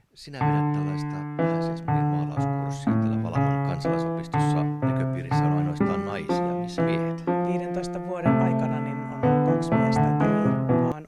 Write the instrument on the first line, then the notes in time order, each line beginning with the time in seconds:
grand piano
0.41 D3
1.39 E3
1.88 D3
2.37 C#3
2.87 A2
3.35 C#3
3.85 E3
4.34 D3
4.82 C3
5.31 D3
5.80 G3
6.29 F3
6.78 E3
7.27 F3
8.25 C3 A3
9.23 D3 B3
9.47 E3
9.72 C3 A3
9.96 D3
10.20 E3 G#3
10.45 C3
10.69 B2 E3